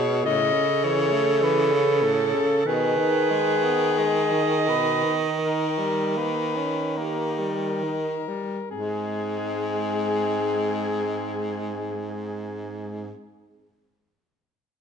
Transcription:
Already playing: B2 G#4 C#5
0.24 A2 C#3 A4 D#5
0.53 C#3
0.84 E3 C#5
1.12 A3
1.42 E3 B4
1.72 C#3
2.02 A2 A4
2.35 C#3
2.65 B2 D#3 G#4 B4
2.98 D#3
3.31 G#3
3.64 B3
3.98 G#3 D#5
4.32 D#3
4.68 B2 B4
5.04 D#3
5.41 D#3 A#4
5.78 G3
6.17 A#3 B4
6.56 C#4
6.97 A#3 G4 A#4
7.39 G3
7.83 D#3
8.28 G3
8.71 G#2 G#3 C4 G#4

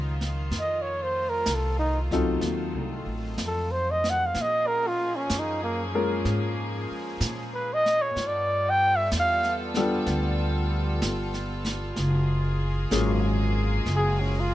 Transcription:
Already playing: C#2 D#3 F#3 C#4 D#4 F4 A#4
0.21 snare
0.50 F2 A3, brush sweep, snare
0.60 D#5
0.82 C#5
1.03 C5
1.29 A#4
1.46 C2, snare, hi-hat pedal
1.55 A4
1.79 D#4
2.11 F#3 C4 D#4 F4 A4, kick, snare
2.41 D#2, brush sweep, snare
2.74 C2
3.06 A1
3.38 F2, snare, hi-hat pedal
3.46 A4
3.71 C5
3.91 D#5
4.04 snare
4.10 F#5
4.26 F5
4.34 A#2 F3 A#3 C#4 G#4, brush sweep, snare
4.42 D#5
4.67 A#4
4.87 F4
5.16 C#4
5.30 F#2, snare, hi-hat pedal
5.39 D#4
5.63 A#3
5.95 G#3 A#3 C#4 F4 A#4
6.25 G#2, brush sweep, snare
6.91 muted upright bass stroke
7.21 A#2, snare, hi-hat pedal
7.54 B4
7.74 D#5
7.86 snare
8.02 C#5
8.16 G2 G3 B3 F4 A4, brush sweep, snare
8.27 D5
8.70 G5
8.96 E5
9.12 E2, snare, hi-hat pedal
9.20 F5
9.43 snare
9.74 G3 B3 D4 F4 A4, snare
10.06 D2, brush sweep, snare
11.02 G1, snare, hi-hat pedal
11.34 snare
11.65 snare
11.66 snare
11.96 F#1 G#3 A#3 G#4, brush sweep, snare
12.91 G#1 F#3 A#3 C#4 F4 G#4, snare, hi-hat pedal
13.86 F#1, brush sweep, snare
13.96 G#4
14.20 C#4
14.40 F4

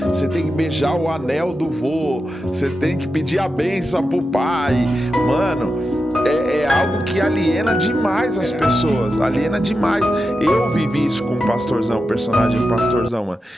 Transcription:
0.02 F#2 D#5
0.44 D#3
0.84 F#3
1.23 B3
1.63 D#4
2.02 F#3
2.43 F#2
2.81 C#3
3.19 F#3
3.58 A#3
3.96 C#4
4.33 F#3
4.68 B1
4.92 F#3
5.13 D#4 B4 B5
5.40 B3
5.64 F#3
5.92 D#4
6.15 F#4 D#5 D#6
6.44 B3
6.70 F#2 G#5 G#6
7.00 F#3
7.23 D#4
7.48 B3
7.67 F#3 F#5 F#6
7.95 D#4
8.18 F#4
8.42 B3
8.62 B1 E5 E6
8.89 G#3
9.12 E4
9.34 B3
9.59 G#3
9.81 E4
10.01 G#4 D#5 D#6
10.28 B3
10.47 B2 C#5 C#6
10.73 G#3
10.96 E4
11.19 B3
11.41 G#3 B4 B5
11.68 E4
11.90 G#4
12.13 B3
12.33 B1 D#5 D#6
12.60 F#3
12.78 F#4 E5 E6
13.04 B4

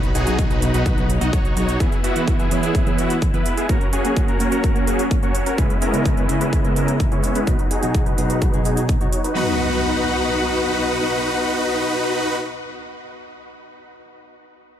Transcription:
Already playing: B1 F#3 B3 D#4
0.03 closed hi-hat
0.15 B1 D#4 F#4 G#4, closed hi-hat
0.26 B2 F#3 B3 D#4 F#4, closed hi-hat
0.39 kick, closed hi-hat
0.50 B1 D#4 F#4 B4, closed hi-hat
0.61 B2 F#3 B3 D#4 G#4, closed hi-hat
0.74 B1 D#4 F#4 B4, closed hi-hat
0.86 B1 D#4 F#4 B4, kick, closed hi-hat
0.97 B2 F#3 B3 D#4 G#4, closed hi-hat
1.10 closed hi-hat
1.21 B1 B2 F#3 B3 D#4 F#4 D#5, closed hi-hat
1.33 B1 D#4 F#4 C#5, kick, closed hi-hat
1.45 closed hi-hat
1.56 B1 F#3 B3 D#4 F#4 G#4 C#5, closed hi-hat
1.69 closed hi-hat
1.80 E3 G#3 B3 E4 G#4 B4, kick, closed hi-hat
1.92 closed hi-hat
2.04 B3 E4 F#4, closed hi-hat
2.15 E3 B3 E4 G#4 B4, closed hi-hat
2.28 kick, closed hi-hat
2.39 B3 E4 G#4, closed hi-hat
2.50 E3 B3 E4 G#4 C#5, closed hi-hat
2.63 B3 E4 G#4, closed hi-hat
2.75 B3 E4 G#4, kick, closed hi-hat
2.86 E3 B3 E4 G#4 C#5, closed hi-hat
2.98 B3 E4 F#4, closed hi-hat
3.10 closed hi-hat
3.22 kick, closed hi-hat
3.33 E3 B3 E4 G#4 B4, closed hi-hat
3.46 closed hi-hat
3.57 B3 E4 G#4, closed hi-hat
3.69 F#3 A#3 C#4 F#4 A#4, kick, closed hi-hat
3.81 closed hi-hat
3.93 C#4 F#4 G#4, closed hi-hat
4.04 A#3 C#4 F#4 A#4, closed hi-hat
4.17 kick, closed hi-hat
4.28 C#4 F#4 A#4, closed hi-hat
4.39 A#3 C#4 F#4 C#5, closed hi-hat
4.52 C#4 F#4 A#4, closed hi-hat
4.64 C#4 A#4, kick, closed hi-hat
4.75 A#3 C#4 F#4 C#5, closed hi-hat
4.87 C#4 F#4 G#4, closed hi-hat
4.99 closed hi-hat
5.11 kick, closed hi-hat
5.22 A#3 C#4 F#4 A#4 C#5, closed hi-hat
5.35 closed hi-hat
5.46 C#4 F#4 A#4, closed hi-hat
5.57 C#3 G#3 B3 C#4 E4 G#4 B4 D#5, kick, closed hi-hat
5.70 closed hi-hat
5.82 G#3 B3 C#4 E4 A#4, closed hi-hat
5.93 C#3 B3 C#4 E4 G#4, closed hi-hat
6.06 kick, closed hi-hat
6.17 G#3 B3 C#4 E4 B4, closed hi-hat
6.28 C#3 B3 C#4 E4 A#4, closed hi-hat
6.41 G#3 B3 C#4 E4 B4, closed hi-hat
6.53 G#3 B3 C#4 E4 B4, kick, closed hi-hat
6.64 C#3 B3 C#4 E4 A#4, closed hi-hat
6.76 G#3 B3 C#4 E4 A#4, closed hi-hat
6.88 closed hi-hat
7.00 kick, closed hi-hat
7.11 C#3 G#3 B3 C#4 E4 G#4 C#5, closed hi-hat
7.24 closed hi-hat
7.35 G#3 B3 C#4 E4 B4, closed hi-hat
7.47 B2 F#3 B3 D#4 F#4 B4, kick, closed hi-hat
7.59 closed hi-hat
7.71 D#4 F#4 G#4, closed hi-hat
7.82 B2 F#3 B3 D#4 F#4, closed hi-hat
7.94 kick, closed hi-hat
8.06 D#4 F#4 B4, closed hi-hat
8.17 B2 F#3 B3 D#4 G#4, closed hi-hat
8.30 D#4 F#4 B4, closed hi-hat
8.42 D#4 F#4 B4, kick, closed hi-hat
8.53 B2 F#3 B3 D#4 G#4, closed hi-hat
8.65 D#4 F#4 G#4, closed hi-hat
8.77 closed hi-hat
8.89 kick, closed hi-hat
9.00 B2 F#3 B3 D#4 F#4 C#5, closed hi-hat
9.13 closed hi-hat
9.24 D#4 F#4 B4, closed hi-hat
9.34 B2 F#3 B3 D#4 F#4 B4 F#5, impact

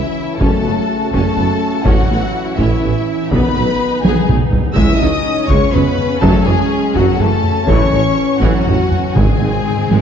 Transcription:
Already playing: C#3 E3 C#4 E4 E5
0.38 F#1 F#2 A3 C#4 F#4 A4 A5, taiko
0.64 F#1 F#2 B3
1.11 F#1 F#2 A3 C#4 A4 A5, taiko
1.37 F#1 F#2 B3
1.84 A1 A2 F#3 C#4 E4 F#4 F#5, taiko
1.88 E3 C#4
2.09 A1 A2 B3
2.57 A1 A2 E3 C#4 E4 E5, taiko
2.83 A1 A2 B3
3.30 B1 B2 D#3 B3 D#4 B4 B5, taiko
3.57 B1 B2 A3
4.02 B1 B2 G#3 B3 G#4 G#5, taiko high
4.29 B1 B2 A3, taiko mid
4.53 taiko low
4.76 C#2 C#3 G#3 C#4 E4 E5 E6, taiko
4.98 C#2 F#3 D#4 D#5 D#6
5.02 C#2 C#3
5.47 C#2 C#3 G#3 C#4 C#5 C#6, taiko
5.71 C#2 C#3 F#3 B3 B4 B5, taiko low-mid
5.98 taiko low-mid
6.20 F#1 F#2 F#3 A3 A4 A5, taiko
6.44 F#1 F#2 E3 G#3 G#4 G#5
6.94 F#1 F#2 F#3 F#4 F#5, taiko
7.19 F#1 F#2 E3 A3 A4 A5, taiko low-mid
7.44 taiko low-mid
7.66 A1 A2 E3 C#4 C#5 C#6, taiko
7.92 A1 A2 D#3
8.41 A1 A2 E3 F#3 F#4 F#5, taiko
8.66 A1 A2 D#3, taiko low-mid
8.91 taiko low-mid
9.15 G#1 G#2 D#3 G#3 C4 G#4 G#5, taiko, reverse cymbal
9.24 G#2
9.32 G#2
9.40 G#1 G#2 F#3
9.46 G#2
9.55 G#2
9.61 G#2
9.70 G#2
9.77 G#2
9.86 G#2
9.91 G#1 G#2 G#3, taiko high

